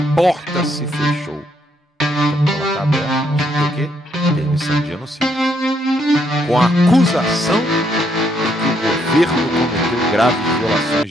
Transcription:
overdriven electric guitar
0.02 D3
0.48 F3
0.63 D3
0.94 D3
2.02 D3
2.32 D3
2.48 G3
2.79 D3
2.93 C3
3.24 D3
3.39 D3
3.70 D3
4.15 F3
4.31 D3
4.61 D3
5.22 C4
6.00 D4
6.15 D3
6.61 F3
7.06 A2 E3 A3
7.52 A2 E3 A3
7.83 A2 E3 A3
7.98 A2 E3 A3
8.45 A2 E3 A3
8.75 A2 E3 A3
8.91 E2 B2 E3
9.36 E2 B2 E3
9.68 E2 B2 E3
9.83 E2 B2 E3
10.29 E2 B2 E3
10.60 E2 B2 E3
10.75 D3 A3 D4

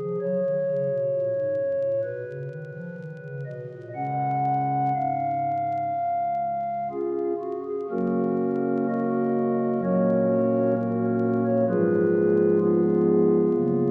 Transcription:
pipe organ
Already playing: G#4
0.00 F3
0.21 F#3 C#5
0.44 D#3
0.67 C#3
0.89 B2
1.12 A#2
1.35 G#2
1.58 F#2
1.80 A#2
2.03 B2 B4
2.26 C#3
2.49 D#3
2.74 F3
2.98 D#3
3.22 C#3
3.46 B2 D#5
3.71 A#2
3.95 C#2 C#3 C#4 F#5
4.94 G#1 G#2 F5
5.93 C#1 C#2
6.91 C#4 F4 G#4
7.41 F#4
7.65 G#4
7.90 F#1 F#2 F#3 A#3 C#4 F#4 A#4
8.89 F#4 A#4 D#5
9.83 A#1 A#2 F#3 A#3 C#4 F#4 A#4 C#5
10.76 C#4 F#4 A#4
11.45 C#5
11.69 G#1 G#2 F3 G#3 F4 G#4 B4
12.61 B3 F4 G#4
13.53 F#1 F#2 C#3 F#3 A#3

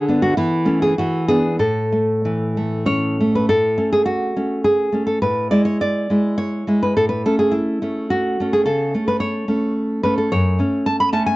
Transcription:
nylon-string guitar
Already playing: D3
0.09 B3 D4
0.22 F#4
0.37 E3 E4
0.65 A3 C#4
0.82 G#4
0.98 E3 F#4
1.28 B3 D4 G#4
1.59 A2 A4
1.92 A3
2.25 E3
2.57 A3
2.86 C#4 C#5
3.21 A3
3.35 B4
3.49 A2 A4
3.78 A3 C#4
3.93 G#4
4.06 F#4
4.36 A3 C#4
4.64 G#4
4.92 A3 C#4
5.07 A4
5.22 A2 B4
5.51 G#3 E4 D5
5.65 C#5
5.81 D5
6.10 G#3 E4
6.38 C#5
6.67 G#3 E4
6.83 B4
6.96 A2 A4
7.09 B4
7.26 A3 C#4 A4
7.39 G#4
7.51 E4
7.82 A3 C#4
8.10 F#4
8.40 A3 C#4
8.53 G#4
8.66 C#3 A4
8.94 A3 C#4
9.08 B4
9.20 C#5
9.48 A3 C#4
10.03 A3 C#4 B4
10.18 A4
10.32 F#2 C#5
10.59 A3 C#4
10.86 A5
11.00 B5
11.13 A3 C#4 A5
11.26 G#5

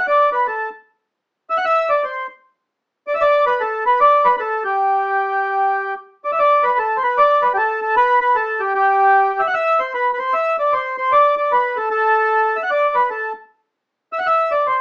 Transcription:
accordion
0.07 D5
0.32 B4
0.47 A4
1.50 E5
1.57 F#5
1.65 E5
1.89 D5
2.04 C5
3.07 D5
3.15 E5
3.21 D5
3.46 B4
3.61 A4
3.86 B4
4.01 D5
4.25 B4
4.37 A4 B4
4.64 G4
6.25 D5
6.32 E5
6.39 D5
6.63 B4
6.78 A4
6.97 C5
7.03 B4
7.18 D5
7.42 B4
7.54 G4 A4
7.82 A4
7.96 B4
8.21 B4
8.35 A4
8.60 G4
8.75 G4
9.39 E5
9.47 F#5
9.54 E5
9.79 C5
9.94 B4
10.13 B4
10.19 C5
10.34 E5
10.59 D5
10.73 C5
10.98 C5
11.12 D5
11.38 D5
11.52 B4
11.76 A4
11.91 A4
12.56 E5
12.63 F#5
12.71 D5
12.95 B4
13.10 A4
14.13 E5
14.19 F#5
14.27 E5
14.51 D5
14.67 C5

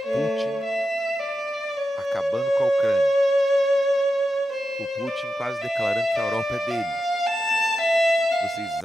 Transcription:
violin
0.05 A3 C#5
0.64 E5
1.20 D5
1.77 C#5
2.34 C#5
4.52 C5
5.07 D5
5.61 E5
6.16 D5
6.70 F5
7.26 A5
7.78 E5
8.32 F5

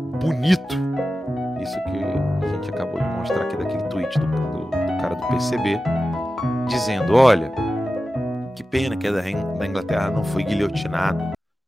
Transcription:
grand piano
0.13 B2 D#4 B4
0.23 C#5
0.31 D#5
0.42 F#3 B3 D#4 B4 D#5 F#5
0.64 G#5
0.70 C#3
0.93 E5 F#5
0.98 F#3 A#3 C#4 A#4 C#5
1.22 F#4 D#5
1.27 B2 D#4
1.37 F#5
1.44 F#5
1.56 F#3 B3 D#4 D#5
1.65 F#5
1.73 E5
1.85 F#2
2.02 F#4 B4 D#5
2.14 G1 G2
2.42 G#2 B3 G#4
2.53 A#4
2.61 B4
2.73 F#3 B3 D#4 G#4 B4 D#5
2.96 E5
3.00 A#2
3.24 D#5
3.30 G3 A#3 D#4 G4 A#4 C#5
3.53 F#4 G#4 B4
3.58 G#2 B3
3.65 D#5
3.75 D#5
3.85 F#3 B3 D#4 B4
3.96 D#5
4.03 C#5
4.16 D#2
4.33 F#4 G#4 B4
4.44 F#3 B3 D#4
4.72 F#2 D#5
4.81 E5
4.89 F#5
4.99 F#3 B3 D#4 D#5 F#5 A5
5.22 D#5 F#5 B5
5.29 B2 D#4
5.53 A5
5.58 A3 B3 D#4 G#5
5.74 F#5
5.85 E2 G#3 E5
5.96 F#5
6.02 G#5
6.13 G#3 B3 E4 E5 G#5 B5
6.38 C#6
6.43 B2 D#4
6.67 B5
6.72 A3 B3 D#4 B4 D#5 G#5
6.89 F#5
7.00 E2 G#3 C#5
7.10 D#5
7.16 E5
7.29 G#3 B3 E4 B4 E5 G#5
7.53 G#5 A5
7.57 A2 C#4
7.68 F#5
7.76 E5
7.86 A3 C#4 E4 D#5
7.96 C#5
8.06 E5
8.14 B2 D#4 F#4 B4 D#5
8.44 F#3
8.74 F#2
9.04 F#3 B3
9.32 E2 G#3 G#4 B4 E5
9.48 D#5
9.60 F#2 A3 C#5
9.76 B4
9.89 E2 G#3 D#5
10.05 G#4 B4 E5
10.16 D#2 F#3
10.36 D#5
10.45 C#2 E3 B4 C#5 E5
10.62 E5
10.73 D#2 F#3 F#5
10.92 B4 C#5 E5
11.04 E2 G#3
11.19 F#5

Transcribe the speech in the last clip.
bonito. Isso que a gente acabou de mostrar aqui daquele tweet do, do, do cara do PCB, dizendo: olha, que pena que a da Inglaterra não foi guilhotinada